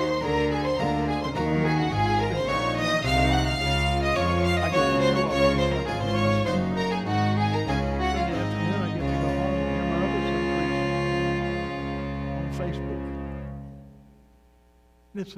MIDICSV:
0, 0, Header, 1, 8, 480
1, 0, Start_track
1, 0, Key_signature, -5, "major"
1, 0, Tempo, 562852
1, 196, Time_signature, 3, 2, 24, 8
1, 4516, Tempo, 588235
1, 5956, Tempo, 632244
1, 6916, Tempo, 682594
1, 11505, End_track
2, 0, Start_track
2, 0, Title_t, "Violin section"
2, 0, Program_c, 0, 48
2, 0, Note_on_c, 0, 84, 107
2, 189, Note_on_c, 0, 82, 110
2, 194, Note_off_c, 0, 84, 0
2, 429, Note_on_c, 0, 80, 109
2, 433, Note_off_c, 0, 82, 0
2, 549, Note_on_c, 0, 84, 109
2, 551, Note_off_c, 0, 80, 0
2, 670, Note_on_c, 0, 82, 106
2, 674, Note_off_c, 0, 84, 0
2, 912, Note_on_c, 0, 80, 117
2, 914, Note_off_c, 0, 82, 0
2, 1033, Note_off_c, 0, 80, 0
2, 1039, Note_on_c, 0, 84, 107
2, 1087, Note_off_c, 0, 84, 0
2, 1153, Note_on_c, 0, 82, 96
2, 1222, Note_off_c, 0, 82, 0
2, 1396, Note_on_c, 0, 80, 110
2, 1514, Note_off_c, 0, 80, 0
2, 1520, Note_on_c, 0, 78, 115
2, 1638, Note_off_c, 0, 78, 0
2, 1639, Note_on_c, 0, 80, 127
2, 1875, Note_on_c, 0, 82, 120
2, 1877, Note_off_c, 0, 80, 0
2, 1995, Note_off_c, 0, 82, 0
2, 1998, Note_on_c, 0, 84, 119
2, 2113, Note_on_c, 0, 85, 121
2, 2117, Note_off_c, 0, 84, 0
2, 2349, Note_off_c, 0, 85, 0
2, 2363, Note_on_c, 0, 87, 127
2, 2594, Note_off_c, 0, 87, 0
2, 2605, Note_on_c, 0, 89, 120
2, 2673, Note_off_c, 0, 89, 0
2, 2835, Note_on_c, 0, 90, 114
2, 2952, Note_off_c, 0, 90, 0
2, 2958, Note_on_c, 0, 89, 127
2, 3435, Note_off_c, 0, 89, 0
2, 3441, Note_on_c, 0, 87, 112
2, 3550, Note_on_c, 0, 85, 113
2, 3554, Note_off_c, 0, 87, 0
2, 3791, Note_on_c, 0, 89, 126
2, 3792, Note_off_c, 0, 85, 0
2, 3912, Note_off_c, 0, 89, 0
2, 3914, Note_on_c, 0, 87, 119
2, 4031, Note_off_c, 0, 87, 0
2, 4034, Note_on_c, 0, 85, 114
2, 4102, Note_off_c, 0, 85, 0
2, 4279, Note_on_c, 0, 84, 115
2, 4395, Note_off_c, 0, 84, 0
2, 4399, Note_on_c, 0, 85, 124
2, 4447, Note_off_c, 0, 85, 0
2, 4511, Note_on_c, 0, 85, 117
2, 4743, Note_off_c, 0, 85, 0
2, 4749, Note_on_c, 0, 84, 107
2, 4797, Note_off_c, 0, 84, 0
2, 4868, Note_on_c, 0, 82, 112
2, 4983, Note_on_c, 0, 80, 112
2, 4984, Note_off_c, 0, 82, 0
2, 5101, Note_off_c, 0, 80, 0
2, 5110, Note_on_c, 0, 84, 115
2, 5223, Note_on_c, 0, 85, 117
2, 5224, Note_off_c, 0, 84, 0
2, 5457, Note_on_c, 0, 84, 105
2, 5464, Note_off_c, 0, 85, 0
2, 5522, Note_off_c, 0, 84, 0
2, 5708, Note_on_c, 0, 82, 118
2, 5829, Note_off_c, 0, 82, 0
2, 5835, Note_on_c, 0, 80, 105
2, 5884, Note_off_c, 0, 80, 0
2, 5957, Note_on_c, 0, 78, 118
2, 6185, Note_off_c, 0, 78, 0
2, 6193, Note_on_c, 0, 80, 115
2, 6307, Note_off_c, 0, 80, 0
2, 6321, Note_on_c, 0, 82, 114
2, 6433, Note_off_c, 0, 82, 0
2, 6437, Note_on_c, 0, 80, 110
2, 6498, Note_off_c, 0, 80, 0
2, 6685, Note_on_c, 0, 78, 116
2, 6797, Note_off_c, 0, 78, 0
2, 6802, Note_on_c, 0, 77, 99
2, 6921, Note_off_c, 0, 77, 0
2, 6927, Note_on_c, 0, 75, 101
2, 7395, Note_on_c, 0, 73, 97
2, 7396, Note_off_c, 0, 75, 0
2, 10484, Note_off_c, 0, 73, 0
2, 11505, End_track
3, 0, Start_track
3, 0, Title_t, "Violin"
3, 0, Program_c, 1, 40
3, 0, Note_on_c, 1, 72, 102
3, 187, Note_off_c, 1, 72, 0
3, 193, Note_on_c, 1, 70, 110
3, 438, Note_on_c, 1, 68, 98
3, 451, Note_off_c, 1, 70, 0
3, 547, Note_off_c, 1, 68, 0
3, 553, Note_on_c, 1, 72, 92
3, 676, Note_on_c, 1, 70, 90
3, 688, Note_off_c, 1, 72, 0
3, 920, Note_on_c, 1, 68, 107
3, 933, Note_off_c, 1, 70, 0
3, 1039, Note_off_c, 1, 68, 0
3, 1044, Note_on_c, 1, 72, 83
3, 1157, Note_on_c, 1, 70, 93
3, 1170, Note_off_c, 1, 72, 0
3, 1404, Note_on_c, 1, 68, 104
3, 1417, Note_off_c, 1, 70, 0
3, 1518, Note_off_c, 1, 68, 0
3, 1524, Note_on_c, 1, 66, 89
3, 1634, Note_on_c, 1, 68, 108
3, 1647, Note_off_c, 1, 66, 0
3, 1875, Note_on_c, 1, 70, 105
3, 1887, Note_off_c, 1, 68, 0
3, 1991, Note_off_c, 1, 70, 0
3, 1996, Note_on_c, 1, 72, 99
3, 2120, Note_on_c, 1, 73, 99
3, 2133, Note_off_c, 1, 72, 0
3, 2349, Note_off_c, 1, 73, 0
3, 2354, Note_on_c, 1, 75, 123
3, 2587, Note_off_c, 1, 75, 0
3, 2592, Note_on_c, 1, 77, 113
3, 2833, Note_on_c, 1, 78, 112
3, 2846, Note_off_c, 1, 77, 0
3, 2952, Note_off_c, 1, 78, 0
3, 2957, Note_on_c, 1, 77, 113
3, 3425, Note_off_c, 1, 77, 0
3, 3432, Note_on_c, 1, 75, 113
3, 3548, Note_on_c, 1, 73, 100
3, 3561, Note_off_c, 1, 75, 0
3, 3775, Note_off_c, 1, 73, 0
3, 3780, Note_on_c, 1, 77, 116
3, 3896, Note_on_c, 1, 75, 100
3, 3909, Note_off_c, 1, 77, 0
3, 4016, Note_off_c, 1, 75, 0
3, 4021, Note_on_c, 1, 73, 120
3, 4263, Note_off_c, 1, 73, 0
3, 4271, Note_on_c, 1, 72, 100
3, 4375, Note_off_c, 1, 72, 0
3, 4380, Note_on_c, 1, 73, 94
3, 4502, Note_off_c, 1, 73, 0
3, 4507, Note_on_c, 1, 73, 121
3, 4737, Note_off_c, 1, 73, 0
3, 4742, Note_on_c, 1, 72, 110
3, 4858, Note_on_c, 1, 70, 98
3, 4870, Note_off_c, 1, 72, 0
3, 4976, Note_on_c, 1, 68, 97
3, 4988, Note_off_c, 1, 70, 0
3, 5093, Note_on_c, 1, 72, 96
3, 5106, Note_off_c, 1, 68, 0
3, 5207, Note_off_c, 1, 72, 0
3, 5212, Note_on_c, 1, 73, 105
3, 5454, Note_off_c, 1, 73, 0
3, 5463, Note_on_c, 1, 72, 110
3, 5528, Note_off_c, 1, 72, 0
3, 5708, Note_on_c, 1, 70, 92
3, 5840, Note_on_c, 1, 68, 82
3, 5852, Note_off_c, 1, 70, 0
3, 5951, Note_off_c, 1, 68, 0
3, 5956, Note_on_c, 1, 66, 98
3, 6190, Note_on_c, 1, 68, 102
3, 6202, Note_off_c, 1, 66, 0
3, 6304, Note_off_c, 1, 68, 0
3, 6309, Note_on_c, 1, 70, 92
3, 6356, Note_off_c, 1, 70, 0
3, 6426, Note_on_c, 1, 68, 96
3, 6487, Note_off_c, 1, 68, 0
3, 6664, Note_on_c, 1, 66, 104
3, 6780, Note_off_c, 1, 66, 0
3, 6784, Note_on_c, 1, 65, 80
3, 6902, Note_off_c, 1, 65, 0
3, 6906, Note_on_c, 1, 63, 92
3, 7376, Note_off_c, 1, 63, 0
3, 7394, Note_on_c, 1, 65, 105
3, 10482, Note_off_c, 1, 65, 0
3, 11505, End_track
4, 0, Start_track
4, 0, Title_t, "Violin section"
4, 0, Program_c, 2, 48
4, 0, Note_on_c, 2, 72, 97
4, 191, Note_off_c, 2, 72, 0
4, 191, Note_on_c, 2, 70, 98
4, 435, Note_off_c, 2, 70, 0
4, 439, Note_on_c, 2, 68, 87
4, 556, Note_off_c, 2, 68, 0
4, 557, Note_on_c, 2, 72, 94
4, 675, Note_on_c, 2, 70, 84
4, 678, Note_off_c, 2, 72, 0
4, 912, Note_off_c, 2, 70, 0
4, 924, Note_on_c, 2, 68, 81
4, 1039, Note_off_c, 2, 68, 0
4, 1040, Note_on_c, 2, 72, 90
4, 1148, Note_on_c, 2, 70, 90
4, 1157, Note_off_c, 2, 72, 0
4, 1388, Note_off_c, 2, 70, 0
4, 1393, Note_on_c, 2, 68, 106
4, 1515, Note_off_c, 2, 68, 0
4, 1518, Note_on_c, 2, 66, 101
4, 1638, Note_off_c, 2, 66, 0
4, 1639, Note_on_c, 2, 68, 107
4, 1877, Note_off_c, 2, 68, 0
4, 1880, Note_on_c, 2, 70, 94
4, 1987, Note_on_c, 2, 72, 100
4, 1996, Note_off_c, 2, 70, 0
4, 2109, Note_off_c, 2, 72, 0
4, 2117, Note_on_c, 2, 73, 103
4, 2356, Note_off_c, 2, 73, 0
4, 2366, Note_on_c, 2, 75, 103
4, 2600, Note_off_c, 2, 75, 0
4, 2607, Note_on_c, 2, 77, 115
4, 2836, Note_off_c, 2, 77, 0
4, 2841, Note_on_c, 2, 78, 111
4, 2888, Note_off_c, 2, 78, 0
4, 2961, Note_on_c, 2, 77, 119
4, 3427, Note_off_c, 2, 77, 0
4, 3433, Note_on_c, 2, 75, 95
4, 3546, Note_on_c, 2, 73, 100
4, 3550, Note_off_c, 2, 75, 0
4, 3790, Note_off_c, 2, 73, 0
4, 3793, Note_on_c, 2, 77, 91
4, 3913, Note_off_c, 2, 77, 0
4, 3923, Note_on_c, 2, 75, 109
4, 3969, Note_off_c, 2, 75, 0
4, 4027, Note_on_c, 2, 73, 101
4, 4095, Note_off_c, 2, 73, 0
4, 4278, Note_on_c, 2, 72, 113
4, 4390, Note_on_c, 2, 73, 105
4, 4395, Note_off_c, 2, 72, 0
4, 4440, Note_off_c, 2, 73, 0
4, 4511, Note_on_c, 2, 73, 111
4, 4743, Note_off_c, 2, 73, 0
4, 4751, Note_on_c, 2, 72, 103
4, 4866, Note_off_c, 2, 72, 0
4, 4882, Note_on_c, 2, 70, 92
4, 4991, Note_on_c, 2, 68, 102
4, 4993, Note_off_c, 2, 70, 0
4, 5038, Note_off_c, 2, 68, 0
4, 5111, Note_on_c, 2, 72, 89
4, 5225, Note_off_c, 2, 72, 0
4, 5236, Note_on_c, 2, 73, 96
4, 5471, Note_off_c, 2, 73, 0
4, 5485, Note_on_c, 2, 72, 101
4, 5550, Note_off_c, 2, 72, 0
4, 5719, Note_on_c, 2, 70, 100
4, 5835, Note_off_c, 2, 70, 0
4, 5841, Note_on_c, 2, 68, 99
4, 5960, Note_off_c, 2, 68, 0
4, 5973, Note_on_c, 2, 66, 106
4, 6193, Note_off_c, 2, 66, 0
4, 6198, Note_on_c, 2, 68, 87
4, 6309, Note_off_c, 2, 68, 0
4, 6315, Note_on_c, 2, 70, 86
4, 6430, Note_off_c, 2, 70, 0
4, 6430, Note_on_c, 2, 68, 84
4, 6665, Note_off_c, 2, 68, 0
4, 6674, Note_on_c, 2, 66, 79
4, 6722, Note_off_c, 2, 66, 0
4, 6792, Note_on_c, 2, 65, 85
4, 6912, Note_on_c, 2, 63, 87
4, 6914, Note_off_c, 2, 65, 0
4, 7389, Note_off_c, 2, 63, 0
4, 7392, Note_on_c, 2, 61, 97
4, 10480, Note_off_c, 2, 61, 0
4, 11505, End_track
5, 0, Start_track
5, 0, Title_t, "Viola section"
5, 0, Program_c, 3, 48
5, 196, Note_on_c, 3, 68, 77
5, 264, Note_off_c, 3, 68, 0
5, 432, Note_on_c, 3, 68, 64
5, 500, Note_off_c, 3, 68, 0
5, 671, Note_on_c, 3, 68, 81
5, 740, Note_off_c, 3, 68, 0
5, 912, Note_on_c, 3, 68, 73
5, 980, Note_off_c, 3, 68, 0
5, 1149, Note_on_c, 3, 66, 79
5, 1217, Note_off_c, 3, 66, 0
5, 1395, Note_on_c, 3, 66, 84
5, 1464, Note_off_c, 3, 66, 0
5, 1639, Note_on_c, 3, 65, 80
5, 2083, Note_off_c, 3, 65, 0
5, 2115, Note_on_c, 3, 63, 79
5, 2586, Note_off_c, 3, 63, 0
5, 2596, Note_on_c, 3, 63, 91
5, 3066, Note_off_c, 3, 63, 0
5, 3076, Note_on_c, 3, 65, 90
5, 4015, Note_off_c, 3, 65, 0
5, 4030, Note_on_c, 3, 66, 91
5, 4514, Note_on_c, 3, 65, 83
5, 4515, Note_off_c, 3, 66, 0
5, 4976, Note_off_c, 3, 65, 0
5, 4988, Note_on_c, 3, 65, 86
5, 5456, Note_off_c, 3, 65, 0
5, 5466, Note_on_c, 3, 63, 89
5, 5949, Note_off_c, 3, 63, 0
5, 5959, Note_on_c, 3, 63, 80
5, 6418, Note_off_c, 3, 63, 0
5, 6435, Note_on_c, 3, 61, 78
5, 6919, Note_off_c, 3, 61, 0
5, 6920, Note_on_c, 3, 60, 75
5, 7223, Note_off_c, 3, 60, 0
5, 7396, Note_on_c, 3, 53, 77
5, 10485, Note_off_c, 3, 53, 0
5, 11505, End_track
6, 0, Start_track
6, 0, Title_t, "Harpsichord"
6, 0, Program_c, 4, 6
6, 0, Note_on_c, 4, 51, 72
6, 114, Note_off_c, 4, 51, 0
6, 190, Note_on_c, 4, 50, 72
6, 593, Note_off_c, 4, 50, 0
6, 676, Note_on_c, 4, 50, 82
6, 679, Note_on_c, 4, 56, 62
6, 682, Note_on_c, 4, 58, 64
6, 684, Note_on_c, 4, 65, 67
6, 1025, Note_off_c, 4, 56, 0
6, 1027, Note_off_c, 4, 58, 0
6, 1028, Note_off_c, 4, 65, 0
6, 1075, Note_off_c, 4, 50, 0
6, 1155, Note_on_c, 4, 51, 73
6, 1160, Note_on_c, 4, 58, 56
6, 1163, Note_on_c, 4, 66, 58
6, 1554, Note_off_c, 4, 51, 0
6, 1604, Note_off_c, 4, 58, 0
6, 1605, Note_off_c, 4, 66, 0
6, 1638, Note_on_c, 4, 44, 76
6, 2082, Note_off_c, 4, 44, 0
6, 2118, Note_on_c, 4, 56, 68
6, 2121, Note_on_c, 4, 46, 79
6, 2124, Note_on_c, 4, 60, 60
6, 2127, Note_on_c, 4, 66, 69
6, 2462, Note_off_c, 4, 56, 0
6, 2466, Note_off_c, 4, 60, 0
6, 2468, Note_off_c, 4, 66, 0
6, 2563, Note_off_c, 4, 46, 0
6, 2592, Note_on_c, 4, 48, 73
6, 2593, Note_on_c, 4, 56, 66
6, 2594, Note_on_c, 4, 60, 59
6, 2598, Note_on_c, 4, 66, 64
6, 2939, Note_off_c, 4, 56, 0
6, 2940, Note_off_c, 4, 60, 0
6, 2943, Note_off_c, 4, 66, 0
6, 3039, Note_off_c, 4, 48, 0
6, 3071, Note_on_c, 4, 49, 79
6, 3517, Note_off_c, 4, 49, 0
6, 3545, Note_on_c, 4, 53, 83
6, 3546, Note_on_c, 4, 56, 64
6, 3551, Note_on_c, 4, 61, 71
6, 3554, Note_on_c, 4, 65, 70
6, 3894, Note_off_c, 4, 56, 0
6, 3897, Note_off_c, 4, 61, 0
6, 3899, Note_off_c, 4, 65, 0
6, 3995, Note_off_c, 4, 53, 0
6, 4037, Note_on_c, 4, 49, 73
6, 4037, Note_on_c, 4, 58, 56
6, 4043, Note_on_c, 4, 61, 54
6, 4049, Note_on_c, 4, 66, 56
6, 4484, Note_off_c, 4, 58, 0
6, 4485, Note_off_c, 4, 49, 0
6, 4488, Note_off_c, 4, 61, 0
6, 4491, Note_off_c, 4, 66, 0
6, 4525, Note_on_c, 4, 49, 73
6, 4958, Note_off_c, 4, 49, 0
6, 4992, Note_on_c, 4, 44, 78
6, 4993, Note_on_c, 4, 56, 68
6, 4996, Note_on_c, 4, 61, 63
6, 5000, Note_on_c, 4, 65, 67
6, 5335, Note_off_c, 4, 56, 0
6, 5337, Note_off_c, 4, 61, 0
6, 5340, Note_off_c, 4, 65, 0
6, 5435, Note_off_c, 4, 44, 0
6, 5471, Note_on_c, 4, 42, 70
6, 5472, Note_on_c, 4, 58, 53
6, 5476, Note_on_c, 4, 63, 55
6, 5482, Note_on_c, 4, 66, 60
6, 5926, Note_off_c, 4, 42, 0
6, 5927, Note_off_c, 4, 58, 0
6, 5929, Note_off_c, 4, 63, 0
6, 5932, Note_off_c, 4, 66, 0
6, 5962, Note_on_c, 4, 44, 76
6, 6399, Note_off_c, 4, 44, 0
6, 6430, Note_on_c, 4, 49, 72
6, 6434, Note_on_c, 4, 56, 68
6, 6435, Note_on_c, 4, 61, 60
6, 6439, Note_on_c, 4, 63, 69
6, 6783, Note_off_c, 4, 56, 0
6, 6784, Note_off_c, 4, 61, 0
6, 6786, Note_off_c, 4, 63, 0
6, 6887, Note_off_c, 4, 49, 0
6, 6915, Note_on_c, 4, 44, 71
6, 6922, Note_on_c, 4, 60, 52
6, 6927, Note_on_c, 4, 63, 55
6, 7362, Note_off_c, 4, 44, 0
6, 7365, Note_off_c, 4, 60, 0
6, 7368, Note_off_c, 4, 63, 0
6, 7395, Note_on_c, 4, 49, 70
6, 7444, Note_on_c, 4, 56, 77
6, 7493, Note_on_c, 4, 61, 73
6, 7539, Note_on_c, 4, 65, 72
6, 7591, Note_on_c, 4, 73, 66
6, 10483, Note_off_c, 4, 49, 0
6, 10532, Note_off_c, 4, 56, 0
6, 10581, Note_off_c, 4, 61, 0
6, 10628, Note_off_c, 4, 65, 0
6, 10680, Note_off_c, 4, 73, 0
6, 11505, End_track
7, 0, Start_track
7, 0, Title_t, "Cello section"
7, 0, Program_c, 5, 48
7, 0, Note_on_c, 5, 51, 91
7, 136, Note_off_c, 5, 51, 0
7, 191, Note_on_c, 5, 50, 104
7, 619, Note_off_c, 5, 50, 0
7, 672, Note_on_c, 5, 50, 98
7, 1099, Note_off_c, 5, 50, 0
7, 1151, Note_on_c, 5, 51, 100
7, 1577, Note_off_c, 5, 51, 0
7, 1634, Note_on_c, 5, 44, 104
7, 2080, Note_off_c, 5, 44, 0
7, 2113, Note_on_c, 5, 46, 89
7, 2593, Note_on_c, 5, 48, 105
7, 2594, Note_off_c, 5, 46, 0
7, 3064, Note_off_c, 5, 48, 0
7, 3075, Note_on_c, 5, 49, 98
7, 3544, Note_off_c, 5, 49, 0
7, 3553, Note_on_c, 5, 53, 96
7, 4023, Note_off_c, 5, 53, 0
7, 4042, Note_on_c, 5, 49, 93
7, 4511, Note_off_c, 5, 49, 0
7, 4527, Note_on_c, 5, 49, 96
7, 4982, Note_off_c, 5, 49, 0
7, 4988, Note_on_c, 5, 44, 93
7, 5456, Note_off_c, 5, 44, 0
7, 5460, Note_on_c, 5, 42, 91
7, 5944, Note_off_c, 5, 42, 0
7, 5956, Note_on_c, 5, 44, 96
7, 6417, Note_off_c, 5, 44, 0
7, 6425, Note_on_c, 5, 49, 87
7, 6905, Note_off_c, 5, 49, 0
7, 6917, Note_on_c, 5, 44, 90
7, 7381, Note_off_c, 5, 44, 0
7, 7388, Note_on_c, 5, 49, 97
7, 10477, Note_off_c, 5, 49, 0
7, 11505, End_track
8, 0, Start_track
8, 0, Title_t, "Double bass section"
8, 0, Program_c, 6, 48
8, 0, Note_on_c, 6, 39, 87
8, 137, Note_off_c, 6, 39, 0
8, 193, Note_on_c, 6, 38, 87
8, 620, Note_off_c, 6, 38, 0
8, 681, Note_on_c, 6, 38, 96
8, 1104, Note_off_c, 6, 38, 0
8, 1164, Note_on_c, 6, 39, 92
8, 1583, Note_off_c, 6, 39, 0
8, 1643, Note_on_c, 6, 32, 87
8, 2086, Note_off_c, 6, 32, 0
8, 2118, Note_on_c, 6, 34, 93
8, 2596, Note_off_c, 6, 34, 0
8, 2598, Note_on_c, 6, 36, 98
8, 3067, Note_off_c, 6, 36, 0
8, 3075, Note_on_c, 6, 37, 99
8, 3544, Note_off_c, 6, 37, 0
8, 3555, Note_on_c, 6, 41, 91
8, 4025, Note_off_c, 6, 41, 0
8, 4037, Note_on_c, 6, 37, 99
8, 4509, Note_off_c, 6, 37, 0
8, 4520, Note_on_c, 6, 37, 99
8, 4978, Note_off_c, 6, 37, 0
8, 4989, Note_on_c, 6, 32, 94
8, 5457, Note_off_c, 6, 32, 0
8, 5467, Note_on_c, 6, 30, 93
8, 5947, Note_off_c, 6, 30, 0
8, 5956, Note_on_c, 6, 32, 92
8, 6417, Note_off_c, 6, 32, 0
8, 6427, Note_on_c, 6, 37, 88
8, 6906, Note_off_c, 6, 37, 0
8, 6919, Note_on_c, 6, 32, 89
8, 7382, Note_off_c, 6, 32, 0
8, 7394, Note_on_c, 6, 37, 86
8, 10482, Note_off_c, 6, 37, 0
8, 11505, End_track
0, 0, End_of_file